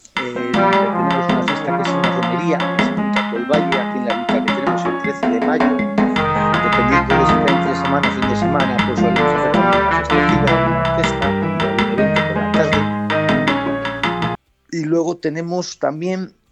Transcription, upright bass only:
6.16 6.69 F1 medium
6.72 7.25 C2 medium
7.28 8.16 F2 medium
8.22 8.57 G#1 medium
8.60 8.77 G#1 medium
8.78 9.66 G1 medium
9.73 10.25 D2 medium
10.28 11.16 C2 medium
11.22 11.57 G2 medium
11.60 11.77 G2 medium
11.78 12.66 F2 medium
12.72 13.25 G#2 medium
13.29 14.17 A#1 medium
14.22 14.35 A#2 medium

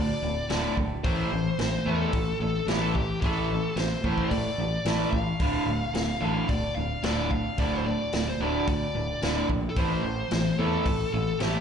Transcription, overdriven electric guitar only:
0.00 0.20 D2 medium
0.00 0.20 A2 medium
0.22 0.47 D2 medium
0.22 0.47 A2 medium
0.49 0.75 D2 medium
0.49 0.75 A2 medium
0.49 0.76 D3 loud
0.77 1.01 D2 medium
0.77 1.02 A2 medium
1.03 1.29 A2 medium
1.03 1.30 E3 medium
1.03 1.30 A3 medium
1.32 1.56 A2 medium
1.32 1.57 E3 medium
1.59 1.84 A2 medium
1.59 1.84 E3 medium
1.86 2.12 A2 medium
1.86 2.12 E3 medium
1.86 2.12 A3 medium
2.13 2.38 A2 medium
2.13 2.38 E3 medium
2.41 2.66 A2 medium
2.41 2.66 E3 medium
2.68 2.93 A2 medium
2.68 2.94 E3 medium
2.68 2.94 A3 medium
2.95 3.20 A2 medium
2.95 3.20 E3 medium
3.23 3.48 A2 medium
3.23 3.49 E3 medium
3.23 3.49 A3 loud
3.51 3.75 A2 medium
3.51 3.75 E3 medium
3.77 4.01 A2 medium
3.77 4.01 E3 medium
4.04 4.30 A2 medium
4.04 4.30 E3 medium
4.04 4.30 A3 loud
4.32 4.56 A2 medium
4.32 4.56 E3 medium
4.59 4.83 A2 medium
4.59 4.84 E3 medium
4.86 5.11 A2 medium
4.86 5.12 E3 medium
4.86 5.12 A3 medium
5.14 5.38 A2 medium
5.14 5.38 E3 medium
5.40 5.66 D2 medium
5.40 5.66 A2 medium
5.40 5.67 D3 medium
5.67 5.92 D2 medium
5.67 5.92 A2 medium
5.94 6.19 D2 medium
5.94 6.19 A2 medium
6.21 6.47 D2 medium
6.21 6.48 A2 medium
6.21 6.48 D3 loud
6.50 6.74 D2 medium
6.50 6.74 A2 medium
6.77 7.01 D2 medium
6.77 7.01 A2 medium
7.03 7.29 D2 medium
7.03 7.29 A2 medium
7.03 7.30 D3 medium
7.30 7.55 D2 medium
7.30 7.56 A2 medium
7.57 7.84 D2 medium
7.57 7.84 A2 medium
7.57 7.84 D3 medium
7.85 8.10 D2 medium
7.85 8.10 A2 medium
8.13 8.38 D2 medium
8.13 8.38 A2 medium
8.40 8.66 D2 medium
8.40 8.66 A2 medium
8.40 8.66 D3 medium
8.68 8.92 D2 medium
8.68 8.92 A2 medium
8.95 9.19 D2 medium
8.95 9.20 A2 medium
9.22 9.48 D2 medium
9.22 9.48 A2 medium
9.22 9.48 D3 medium
9.50 9.74 D2 medium
9.50 9.74 A2 medium
9.77 10.03 A2 medium
9.77 10.03 E3 medium
9.77 10.03 A3 medium
10.04 10.29 A2 medium
10.04 10.29 E3 medium
10.32 10.56 A2 medium
10.32 10.56 E3 medium
10.59 10.84 A2 medium
10.59 10.85 E3 medium
10.59 10.85 A3 medium
10.87 11.11 A2 medium
10.87 11.11 E3 medium
11.14 11.38 A2 medium
11.14 11.38 E3 medium
11.40 11.60 A2 medium
11.40 11.60 E3 medium
11.40 11.60 A3 medium

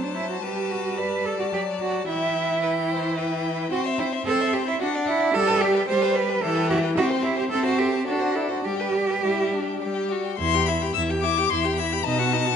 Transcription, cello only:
0.02 0.15 D4 medium
0.15 0.29 E4 medium
0.30 0.42 F#4 medium
0.43 0.72 G4 medium
0.70 0.99 F#4 medium
0.97 1.26 B4 medium
1.25 1.39 A4 medium
1.39 1.45 F#4 medium
1.53 1.61 G4 medium
1.80 2.07 F#4 medium
2.08 3.68 E4 medium
3.71 3.79 F#4 medium
3.98 4.06 E4 medium
4.25 4.54 A4 medium
4.53 4.66 G4 medium
4.67 4.79 E4 medium
4.80 4.88 F#4 medium
5.07 5.35 E4 medium
5.33 5.62 A4 loud
5.61 5.87 G4 medium
5.88 6.16 C5 loud
6.15 6.44 B4 medium
6.42 6.69 A4 medium
6.69 6.77 G4 medium
6.97 7.05 F#4 loud
7.23 7.37 E4 medium
7.37 7.43 G4 medium
7.50 7.64 A4 medium
7.65 7.80 F#4 medium
7.78 8.06 G4 medium
8.06 8.37 F#4 medium
8.35 8.49 E4 medium
8.51 8.66 F#4 medium
8.64 9.81 G4 medium
10.39 10.88 E2 medium
10.94 11.43 E2 medium
11.50 11.98 E2 medium
12.05 12.53 B2 medium

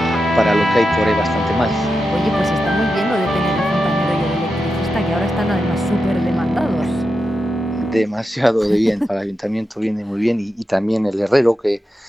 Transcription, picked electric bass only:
0.00 0.41 E2 medium
0.44 0.59 E2 medium
0.60 0.74 G2 medium
0.91 1.65 E2 medium
1.70 2.91 D2 medium
3.26 3.55 D2 medium
3.58 4.02 D2 medium
4.03 4.18 D2 medium
4.20 4.34 D2 medium
4.50 7.91 E1 medium

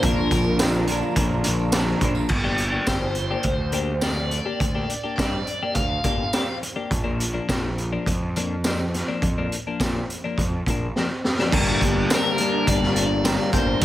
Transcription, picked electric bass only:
0.03 0.26 A#1 loud
0.31 1.01 A#1 loud
1.17 1.40 A#1 loud
1.47 1.93 A#1 loud
2.01 2.25 A#1 medium
2.30 2.77 G1 medium
2.88 3.34 G1 medium
3.45 4.38 D2 medium
4.60 4.83 D2 medium
5.18 5.41 G2 medium
5.75 5.99 D2 loud
6.05 6.28 G1 medium
6.91 7.38 A#1 medium
7.49 7.96 A#1 medium
8.07 9.01 F2 medium
9.22 9.46 F2 medium
9.80 10.03 A#2 medium
10.39 10.61 F2 loud
10.67 10.90 A#1 medium
11.53 11.76 G1 loud
11.82 12.05 G1 loud
12.68 13.37 G1 loud
13.54 13.77 G1 loud

